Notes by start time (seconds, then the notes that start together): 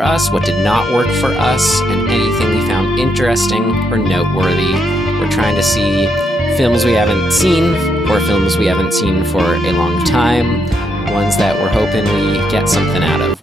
0.05 G1 D3 G3 A#3 F4
0.39 G1
0.43 D5
0.72 F4 A#4
1.05 G1 D4 A#4
1.38 G1 F4 A4
1.72 G1 F4
2.06 G1 D4 G4
2.39 F1 D4 F4
2.72 G1 F4
3.05 G1
3.39 F4
3.72 G1 D4
4.05 G1 F4
4.39 G1 F4
4.43 G4
4.72 G1 D4 F4
5.05 G1 D4
5.26 D#4
5.38 F1 F3 C4 F4
5.43 D5
5.72 F1
6.06 F4
6.39 F1 D#4
6.72 F1 F4 C5
7.05 F1 F4 A#4
7.39 F1 D#4 A4
7.72 D2 D#4
8.05 D#2 G3 D4 F4 A#4
8.38 D#2
8.72 F4
9.05 D#2 D4
9.38 D#2 F4
9.72 D#2 F4
10.05 D#2 D4 D#4
10.38 F1 D4
10.71 G1 G2 D3 F3 A#3 D4 F4, kick, closed hi-hat
10.75 G4
11.04 G1 A#3 D4 G4 F5
11.10 F3
11.37 F3 A#3 F4 D5, snare, closed hi-hat
11.41 D4 G4
11.72 G1 A#3 D4 G4 D5, kick
11.77 F3
12.05 G1 G2 D3 F3 A#3 D4 F4 A#4, closed hi-hat
12.09 G4
12.38 G1 A#3 D4 F4 G4
12.44 F3
12.70 G1 F3 A#3 D4, snare, closed hi-hat
12.75 D4 G4 A4
13.05 F1 D4 G4
13.09 F3 A#3